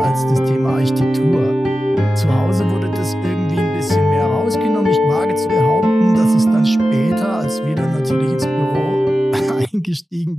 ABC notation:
X:1
M:6/8
L:1/8
Q:3/8=62
K:Cdor
V:1 name="Steel-string acoustic guitar"
[C,G] C D G D G | [_A,,_A] C E A E A | [G,,A] B, D A D A | [A,c] E F c F c |
[C,G] C D G D G |]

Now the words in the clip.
als das Thema Architektur. Zu Hause wurde das irgendwie ein bisschen mehr rausgenommen. Ich wage zu behaupten, dass es dann später, als wir dann natürlich ins Büro eingestiegen